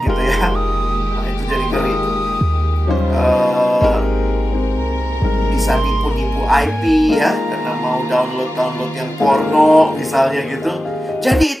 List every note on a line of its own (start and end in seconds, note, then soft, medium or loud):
0.00 2.84 D#3 medium
0.06 2.37 F1 loud
0.06 1.47 G#3 medium
0.06 2.85 G#3 medium
0.06 2.85 A#3 medium
0.06 1.48 D#4 medium
0.06 1.48 F4 medium
0.06 2.85 G4 medium
0.06 1.49 G4 medium
0.06 1.49 A#4 loud
0.06 0.57 C6 loud
0.55 1.21 D#6 loud
1.49 1.70 C6 loud
1.70 2.88 G#3 medium
1.70 2.87 D#4 medium
1.70 2.88 F4 medium
1.70 2.89 G4 medium
1.70 2.89 A#4 medium
1.70 3.08 D#6 loud
2.41 3.31 D#2 loud
2.87 3.81 C#3 medium
2.87 2.94 F#3 medium
2.87 3.81 G3 medium
2.87 3.69 C#4 medium
2.87 3.69 D#4 medium
2.87 3.81 F4 medium
2.87 3.69 F4 medium
2.87 3.81 C5 medium
2.87 3.70 C5 loud
2.93 3.71 G3 loud
3.81 4.77 G#1 loud
3.81 7.06 C3 medium
3.81 4.42 G#3 loud
3.81 8.93 A#3 medium
3.81 4.42 C4 loud
3.81 4.43 D#4 loud
3.81 4.43 G4 loud
3.81 7.06 A#4 medium
3.81 4.43 A#4 loud
4.51 5.12 G#3 medium
4.51 5.12 C4 medium
4.51 5.13 D#4 medium
4.51 5.13 G4 medium
4.51 5.14 C5 medium
4.75 5.20 C2 loud
4.75 5.72 A#5 loud
5.21 6.64 G#1 loud
5.21 6.84 G3 medium
5.21 6.83 G#3 medium
5.21 6.84 C4 medium
5.21 6.84 D#4 medium
5.21 6.85 A#4 medium
5.71 6.12 C6 loud
6.11 6.19 A#5 medium
6.18 6.64 G#5 loud
6.63 6.87 G#2 loud
6.63 7.07 G#5 loud
6.86 7.08 G#1 loud
7.08 11.28 D#3 medium
7.08 8.71 G#3 medium
7.08 8.71 A#3 medium
7.08 8.71 D#4 medium
7.08 11.28 F4 medium
7.08 8.72 F4 medium
7.08 8.72 A#4 medium
7.08 8.94 A#5 loud
8.97 11.29 C4 medium
9.20 10.82 G#3 medium
9.20 10.82 A#3 medium
9.20 10.82 D#4 medium
9.20 10.83 F4 medium
9.20 9.28 A4 medium
9.30 10.42 A#4 loud
10.62 10.84 G4 medium
10.62 10.84 D#5 medium
10.85 11.07 G#4 medium
10.85 11.07 F5 medium
11.09 11.43 G4 medium
11.09 11.43 D#5 medium
11.30 11.43 C2 loud
11.30 11.43 A#3 loud
11.30 11.43 D4 medium
11.30 11.43 D#4 medium
11.30 11.43 F4 medium
11.30 11.43 C5 loud
11.30 11.43 G5 medium